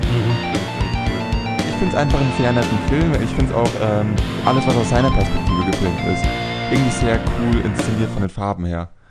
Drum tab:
CC |----------------|x---------------|----------------|----------------|
HH |o---o---o---o---|----o---o---o---|o---o---o---o---|o---o---o---o---|
SD |----o-------o---|----o-------o---|----o-------o---|----o-------o---|
BD |o-----ooo-o-----|o-----ooo-o-----|o-----ooo-o-----|o-----ooo-o-----|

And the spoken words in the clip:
Mhm. Finde ich ziemlich cool. Ich finde es einfach einen sehr netten Film. Ich finde es auch ähm, alles, was aus seiner Perspektive gefilmt ist, irgendwie sehr cool inszeniert von den Farben her.